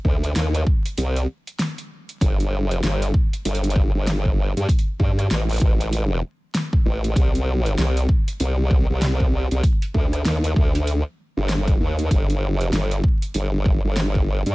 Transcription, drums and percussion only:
0.05 kick medium
0.24 closed hi-hat soft
0.36 cross-stick soft
0.36 snare loud
0.36 closed hi-hat medium
0.55 closed hi-hat medium
0.67 kick loud
0.86 closed hi-hat medium
0.98 closed hi-hat medium
1.16 closed hi-hat soft
1.47 closed hi-hat soft
1.59 snare loud
1.59 closed hi-hat medium
1.78 closed hi-hat soft
2.09 closed hi-hat soft
2.21 kick loud
2.21 closed hi-hat medium
2.40 closed hi-hat soft
2.71 closed hi-hat soft
2.83 snare loud
2.83 closed hi-hat medium
3.02 closed hi-hat medium
3.14 kick loud
3.33 closed hi-hat medium
3.45 closed hi-hat medium
3.55 closed hi-hat medium
3.64 closed hi-hat medium
3.70 closed hi-hat soft
3.76 kick loud
4.07 snare loud
4.07 closed hi-hat medium
4.25 kick medium
4.57 closed hi-hat soft
4.69 kick loud
4.69 closed hi-hat medium
4.79 closed hi-hat soft
5.00 kick medium
5.19 cross-stick soft
5.19 closed hi-hat soft
5.31 snare loud
5.31 closed hi-hat medium
5.49 closed hi-hat soft
5.51 closed hi-hat soft
5.53 closed hi-hat soft
5.54 closed hi-hat soft
5.56 closed hi-hat soft
5.58 closed hi-hat soft
5.60 kick loud
5.60 closed hi-hat soft
5.81 closed hi-hat medium
5.93 closed hi-hat medium
6.55 snare loud
6.55 closed hi-hat medium
6.73 kick loud
7.04 closed hi-hat soft
7.16 kick loud
7.16 closed hi-hat medium
7.35 closed hi-hat soft
7.66 closed hi-hat soft
7.78 snare loud
7.78 closed hi-hat medium
7.97 closed hi-hat medium
8.09 kick loud
8.28 closed hi-hat medium
8.40 closed hi-hat medium
8.71 kick loud
9.02 snare loud
9.02 closed hi-hat medium
9.20 kick medium
9.51 closed hi-hat soft
9.63 kick loud
9.63 closed hi-hat medium
9.82 closed hi-hat soft
9.94 kick medium
10.13 cross-stick soft
10.13 closed hi-hat soft
10.25 snare loud
10.25 closed hi-hat medium
10.44 closed hi-hat medium
10.56 kick loud
10.75 closed hi-hat medium
10.87 closed hi-hat medium
11.49 snare loud
11.49 closed hi-hat medium
11.68 kick loud
11.68 closed hi-hat soft
11.99 closed hi-hat soft
12.11 kick loud
12.11 closed hi-hat medium
12.30 closed hi-hat soft
12.61 closed hi-hat soft
12.73 snare loud
12.73 closed hi-hat medium
12.91 closed hi-hat medium
13.04 kick loud
13.22 closed hi-hat soft
13.34 closed hi-hat medium
13.66 kick loud
13.96 snare loud
13.96 closed hi-hat medium
14.15 kick medium
14.46 closed hi-hat soft

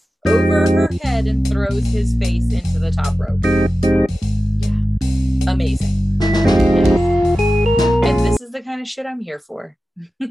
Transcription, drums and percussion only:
0.26 open hi-hat soft
0.66 closed hi-hat soft
0.91 open hi-hat soft
1.05 open hi-hat soft
1.45 closed hi-hat soft
1.71 open hi-hat soft
1.85 open hi-hat soft
2.24 closed hi-hat soft
2.50 open hi-hat soft
2.65 open hi-hat soft
3.04 closed hi-hat soft
3.43 open hi-hat soft
3.83 closed hi-hat soft
4.08 open hi-hat soft
4.22 open hi-hat soft
4.62 closed hi-hat soft
5.01 open hi-hat soft
5.41 closed hi-hat soft
5.66 open hi-hat soft
5.81 open hi-hat soft
6.20 snare soft
6.33 snare soft
6.47 snare medium
6.59 kick medium
6.59 ride medium
6.84 kick medium
6.84 ride medium
7.25 open hi-hat soft
7.39 open hi-hat soft
7.78 snare medium
7.78 closed hi-hat soft
8.03 open hi-hat soft
8.18 open hi-hat soft

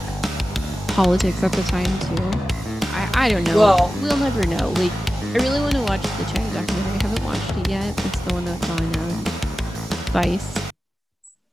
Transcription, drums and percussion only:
0.23 snare loud
0.23 open hi-hat medium
0.40 kick medium
0.56 kick loud
0.56 open hi-hat medium
0.88 snare loud
0.88 open hi-hat medium
1.04 kick medium
1.20 kick loud
1.20 open hi-hat medium
1.53 snare loud
1.53 open hi-hat medium
1.69 kick medium
1.85 kick loud
1.85 snare medium
2.01 high tom medium
2.17 mid tom medium
2.33 floor tom loud
2.49 kick medium
2.49 open hi-hat medium
2.81 snare loud
2.81 open hi-hat medium
3.14 kick loud
3.14 open hi-hat medium
3.30 kick loud
3.45 snare loud
3.45 open hi-hat medium
3.78 kick loud
3.78 open hi-hat medium
4.10 snare loud
4.10 open hi-hat medium
4.43 kick loud
4.43 open hi-hat medium
4.59 kick medium
4.75 snare loud
4.75 open hi-hat medium
5.07 kick loud
5.07 open hi-hat medium
5.39 snare loud
5.39 open hi-hat medium
5.71 kick loud
5.71 open hi-hat medium
5.87 kick loud
6.04 snare loud
6.04 open hi-hat medium
6.36 kick loud
6.36 open hi-hat medium
6.68 snare loud
6.68 open hi-hat medium
7.00 kick loud
7.00 open hi-hat medium
7.17 kick loud
7.33 snare medium
7.49 floor tom medium
7.65 kick loud
7.65 open hi-hat medium
7.81 open hi-hat medium
7.97 snare loud
7.97 open hi-hat medium
8.14 kick medium
8.14 open hi-hat medium
8.30 kick loud
8.30 open hi-hat medium
8.46 open hi-hat medium
8.62 snare loud
8.62 open hi-hat medium
8.78 kick medium
8.78 open hi-hat medium
8.93 kick loud
8.93 open hi-hat medium
9.10 open hi-hat medium
9.26 snare loud
9.26 open hi-hat medium
9.42 kick medium
9.42 open hi-hat medium
9.58 kick loud
9.58 open hi-hat medium
9.75 open hi-hat medium
9.91 snare loud
9.91 open hi-hat medium
10.07 kick medium
10.07 open hi-hat medium
10.23 kick loud
10.23 open hi-hat medium
10.40 open hi-hat medium
10.56 snare loud
10.56 open hi-hat medium

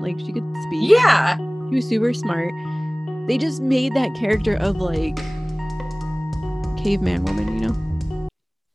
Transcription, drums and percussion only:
4.33 kick loud
4.33 closed hi-hat medium
4.65 kick medium
4.65 closed hi-hat medium
4.96 kick loud
4.96 closed hi-hat medium
5.17 snare loud
5.17 clap loud
5.49 closed hi-hat medium
5.70 closed hi-hat medium
5.80 cross-stick loud
5.91 closed hi-hat medium
6.01 closed hi-hat medium
6.33 kick medium
6.33 closed hi-hat medium
6.64 kick loud
6.64 closed hi-hat medium
6.85 closed hi-hat medium
7.06 kick medium
7.17 closed hi-hat medium
7.27 snare loud
7.27 clap medium
7.38 kick medium
7.38 closed hi-hat medium
7.48 cross-stick loud
7.59 closed hi-hat soft
7.64 closed hi-hat soft
7.69 kick loud
7.69 closed hi-hat soft
7.74 closed hi-hat soft
8.01 kick medium
8.01 closed hi-hat medium

